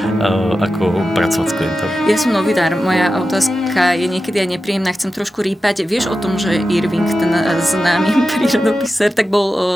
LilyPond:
<<
  \new Staff \with { instrumentName = "Cello" } { \time 6/8 \key cis \minor \tempo 4. = 41 gis4 e'8 dis'4 cis'8 | bis4. r4. | gis4 e'8 dis'4 cis'8 | }
  \new Staff \with { instrumentName = "Grand piano" } { \time 6/8 \key cis \minor a,8 e8 gis8 cis'8 dis'8 cis'8 | <gis, gis bis dis'>2. | cis,8 gis,8 gis8 cis'8 dis'8 cis'8 | }
>>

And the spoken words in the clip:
uh, ako pracovať s klientom. Ja som novinár, moja otázka je niekedy aj nepríjemná, chcem trošku rýpať. Vieš o tom, že Irving, ten eh, známy prírodopiser, tak bol uh,